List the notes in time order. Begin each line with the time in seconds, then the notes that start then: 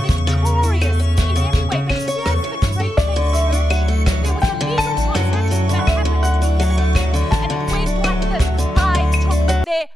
Already playing: C#3 C#6
0.09 E2, kick, shaker
0.27 C#3
0.46 shaker
0.63 E4, shaker
0.81 A3, claves, shaker
0.99 C#4
1.17 A3, kick, shaker
1.36 C#3, shaker
1.53 E2, kick, shaker
1.72 C#3
1.89 C#4, kick, claves
2.00 shaker
2.08 C#5, shaker
2.26 E2 A3, cross-stick, shaker
2.44 E3
2.62 G2, kick, shaker
2.72 shaker
2.80 A4
2.97 D2 F#3 E4 D5 E5, kick, shaker
3.16 D3
3.33 E5, shaker
3.52 D4, shaker
3.70 F#3, claves, shaker
3.88 A3
4.06 F#3, kick, cross-stick, shaker
4.24 D3, shaker
4.42 G5, kick, shaker
4.61 D3
4.78 A5, kick, claves, shaker
4.97 A1 D4, shaker
5.15 F#2 F#3, cross-stick, shaker
5.33 A3
5.51 F#3, shaker
5.69 D3, shaker
5.79 F#5
5.87 D2 E5, kick, claves, shaker
6.05 D3
6.23 F#5, shaker
6.42 D4, shaker
6.60 F#3, shaker
6.78 A3
6.95 F#3, kick, claves, shaker
7.14 D3, shaker
7.31 A1 A5, kick, shaker
7.50 D3
7.68 D1, kick, shaker
7.86 D4, shaker
8.04 F#3, cross-stick, claves, shaker
8.22 A3
8.39 D2 F#3, kick, shaker
8.58 D3, shaker
8.76 D2 D4, kick, shaker
8.95 D3
9.13 claves, shaker
9.31 D4, shaker
9.48 F#3 F#5, shaker